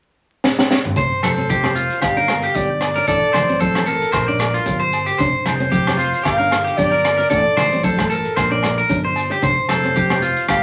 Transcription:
0.44 snare
0.59 snare
0.71 snare
0.85 mid tom
0.96 F1 C5, muted nylon-string guitar stroke, kick, closed hi-hat, maracas
1.23 F1 A4 C5, cross-stick, closed hi-hat, muted conga, high conga, low agogo, maracas
1.38 C4, closed hi-hat
1.49 G4, kick, closed hi-hat, high conga, maracas
1.63 C4, cross-stick, low agogo
1.75 F4, closed hi-hat, maracas
1.90 closed hi-hat
2.01 G1 G4 F5, kick, cross-stick, closed hi-hat, low agogo, maracas
2.17 D4 A#4
2.28 A#3, cross-stick, closed hi-hat, low agogo, maracas
2.42 G4, closed hi-hat
2.55 G1 D4 D5, kick, closed hi-hat, high conga, maracas
2.81 cross-stick, closed hi-hat, muted conga, low agogo, maracas
2.96 D4 A#4, closed hi-hat
3.07 A1 D4 A4 D5, kick, closed hi-hat, maracas
3.33 A1 C5, cross-stick, closed hi-hat, muted conga, high conga, low conga, low agogo, maracas
3.49 C4, closed hi-hat
3.60 A4 C5, kick, closed hi-hat, high conga, maracas
3.75 C4, cross-stick, low agogo
3.86 A4 A#4, closed hi-hat, maracas
4.02 closed hi-hat
4.12 A#1 C5, kick, cross-stick, closed hi-hat, low agogo, maracas
4.28 D4 D5
4.39 A#3, cross-stick, closed hi-hat, low agogo, maracas
4.54 F4, closed hi-hat
4.66 G1, muted nylon-string guitar stroke, kick, closed hi-hat, high conga, maracas
4.80 C5
4.92 closed hi-hat, muted conga, low agogo, maracas
5.06 G4, closed hi-hat
5.18 F1 D4 C5, kick, closed hi-hat, maracas
5.45 F1 C5, cross-stick, closed hi-hat, muted conga, high conga, low agogo, maracas
5.60 C4, closed hi-hat
5.71 G4, kick, closed hi-hat, high conga, maracas
5.87 C4, cross-stick, low agogo
5.97 F4, closed hi-hat, maracas
6.13 closed hi-hat
6.23 G1 G4 F5, kick, cross-stick, closed hi-hat, muted conga, low agogo, maracas
6.38 D4 A#4
6.51 A#3, cross-stick, closed hi-hat, low agogo, maracas
6.64 G4, closed hi-hat
6.77 G1 D4 D5, kick, closed hi-hat, high conga, maracas
6.91 A#4
7.05 cross-stick, closed hi-hat, muted conga, low agogo, maracas
7.17 A#4, muted nylon-string guitar stroke, closed hi-hat
7.30 A1 D4 A4 D5, kick, closed hi-hat, maracas
7.57 A1 C5, cross-stick, closed hi-hat, muted conga, high conga, low conga, low agogo, maracas
7.72 C4, closed hi-hat
7.83 A4 C5, kick, closed hi-hat, high conga, maracas
7.98 A3, kick, cross-stick, low agogo
8.10 A4 A#4, closed hi-hat, maracas
8.25 closed hi-hat
8.36 A#1 C5, kick, cross-stick, closed hi-hat, low agogo, maracas
8.51 D4 D5
8.63 A#3, cross-stick, closed hi-hat, low agogo, maracas
8.78 A#4, closed hi-hat
8.89 G1 D4, kick, closed hi-hat, high conga, maracas
9.04 C5
9.16 closed hi-hat, muted conga, low agogo, maracas
9.30 D4 G4, closed hi-hat
9.42 F1 D4 C5, kick, closed hi-hat, maracas
9.69 F1 A4 C5, cross-stick, closed hi-hat, muted conga, high conga, low agogo, maracas
9.84 C4, closed hi-hat
9.96 G4, kick, closed hi-hat, high conga, maracas
10.10 C4, cross-stick, low agogo
10.22 F4, closed hi-hat, maracas
10.37 closed hi-hat
10.48 G1 G4 F5, kick, cross-stick, closed hi-hat, low agogo, maracas

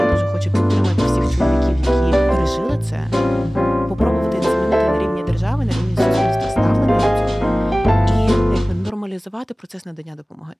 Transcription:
Already playing: A3 B3 D4 F4
0.00 D5
0.12 G2, brush sweep, kick
0.54 A3 B3 D4 F4, hi-hat pedal, high tom
0.70 snare
0.84 snare
0.97 B1 A3 B3 D4 F4, snare, hi-hat pedal
1.25 kick, crash
1.40 C2 G3 B3 D4 E4, brush sweep, kick
1.83 B3 E4 G4 B4, snare, hi-hat pedal
2.11 G3 B3 D4 G4 D5, snare
2.29 C4 E4 G4 C5
2.54 muted upright bass stroke
2.69 A1, brush sweep, kick
3.12 G3 C4 C#4 F4, snare, hi-hat pedal
3.55 G3 C4 C#4 F4
3.98 D2 F3 A3 C4 E4, brush sweep, kick
4.42 C4 F4 A4 C5, snare, hi-hat pedal
4.72 E4 A4 C5 E5
4.87 D4 F4 A4 D5
5.13 muted upright bass stroke
5.27 A1, brush sweep, kick
5.71 snare, hi-hat pedal
5.97 G3 B3 C#4 F#4 D#5, snare
6.02 E4 B4 C#5 E5
6.13 snare, hi-hat pedal
6.18 G4 C#5 E5 G5
6.41 G1, snare
6.56 G#1 F3 A#3 C4 D#4, brush sweep, kick
6.88 F4 G#4 C5 F5
6.99 snare, hi-hat pedal
7.03 G#4 D#5 F5 G#5
7.27 snare
7.41 F3 A#3 C4 D#4
7.72 G4 G5
7.84 G1 F3 A3 B3 E4 F5 A5, brush sweep, kick
7.88 A4 E5
8.27 F3 A3 B3 F4, snare, hi-hat pedal
8.55 snare
8.71 G2
8.85 snare

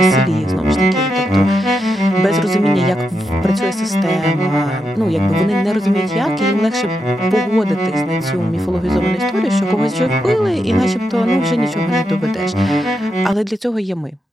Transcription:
Already playing: F#3
0.14 C3
0.30 A2
0.45 F#2
0.61 D2
0.78 F#3
0.95 C4
1.13 B3
1.29 G2
1.48 G3
1.65 B3
1.82 A3
1.98 G3
2.13 F#3
2.30 E3
2.46 F#3
2.64 D3
2.78 C3
2.95 B2
3.13 A2
3.28 E2
3.44 G3
3.60 B3
3.76 A3
3.90 G3
4.06 F#3
4.22 E3
4.38 F#3
4.52 D3
4.68 C3
4.83 B2
4.99 A2
5.15 G2
5.35 E3
5.51 B3
5.67 A3
5.81 G3
5.96 F#3
6.10 E3
6.25 D3
6.41 C4
6.56 A3
6.73 B3
6.87 E3
7.02 B2
7.20 F#3
7.33 B3
7.49 A3
7.64 G3
7.77 F#3
7.93 D3
8.09 E3
8.23 C3
8.39 A2
8.55 F#2
8.71 E2
8.85 D2
9.02 F#3
9.20 B3
9.34 A3
9.47 G3
9.65 F#3
9.78 D3
9.93 E3
10.09 C3
10.24 B2
10.39 A2
10.54 G2
10.67 F#2
10.83 F#3
10.98 A3
11.12 G3
11.26 F#3
11.41 E3
11.58 D3
11.74 E3
11.91 B3
12.06 G3
12.22 A3
12.37 F#3
12.54 G2
12.70 D3
12.85 B3
13.00 A3
13.13 F#3
13.30 G3

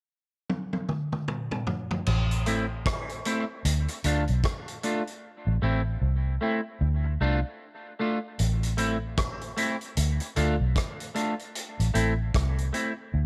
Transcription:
0.49 high tom
0.73 high tom
0.89 mid tom
1.12 mid tom
1.28 mid tom
1.51 mid tom
1.67 floor tom
1.91 floor tom
2.06 A1, crash
2.31 closed hi-hat
2.46 A3 C4 E4, closed hi-hat
2.86 kick, cross-stick, closed hi-hat
3.09 closed hi-hat
3.25 A3 C4 E4, closed hi-hat
3.65 D2, closed hi-hat
3.88 muted clean electric guitar stroke, closed hi-hat
4.04 D2 A3 D4 F4, closed hi-hat
4.28 B1, closed hi-hat
4.44 kick, cross-stick, closed hi-hat
4.68 closed hi-hat
4.83 A3 D4 F4, closed hi-hat
5.07 closed hi-hat
5.47 A1
5.62 A1 A3 C4 E4
6.01 C2
6.41 A3 C4 E4
6.81 D2
7.04 muted clean electric guitar stroke
7.21 C2 A3 D4 F4
7.99 A3 D4 F4
8.39 A1, closed hi-hat
8.63 closed hi-hat
8.77 A3 C4 E4, closed hi-hat
9.17 kick, cross-stick, closed hi-hat
9.41 closed hi-hat
9.57 A3 C4 E4, closed hi-hat
9.81 closed hi-hat
9.97 D2, closed hi-hat
10.20 muted clean electric guitar stroke, closed hi-hat
10.36 D2 A3 D4 F4, closed hi-hat
10.60 B1
10.76 kick, cross-stick, closed hi-hat
11.00 closed hi-hat
11.15 A3 D4 F4, closed hi-hat
11.39 closed hi-hat
11.55 closed hi-hat
11.80 A1, closed hi-hat
11.94 A1 A3 C4 E4, closed hi-hat
12.34 C2, kick, cross-stick, closed hi-hat
12.58 closed hi-hat
12.73 A3 C4 E4, closed hi-hat
13.14 D2

